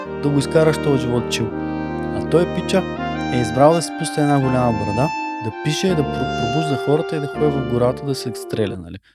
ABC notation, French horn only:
X:1
M:4/4
L:1/8
Q:1/4=82
K:Bb
V:1 name="French horn"
G F E G E F G F | E2 D2 C z E F | B G3 F A G F |]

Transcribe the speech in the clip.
да го изкараш този живот чил. А той пича е избрал да си пусне една голяма брада, да пише, да пробужда хората и да ходи в гората да се стреля, нали?